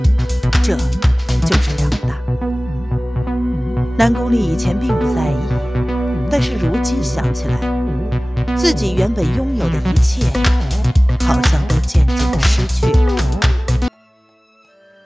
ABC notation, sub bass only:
X:1
M:4/4
L:1/16
Q:"Swing 16ths" 1/4=121
K:Bm
V:1 name="Sub bass" clef=bass
z2 B,,, A,,, z2 B,,, z3 B,,, z3 B,,, z | B,,,16- | B,,,16- | B,,,16- |
B,,,16 | z2 B,,, A,,, z2 B,,, z3 B,,, z3 B,,, z | z2 B,,, A,,, z2 B,,, z3 B,,, z3 B,,, z |]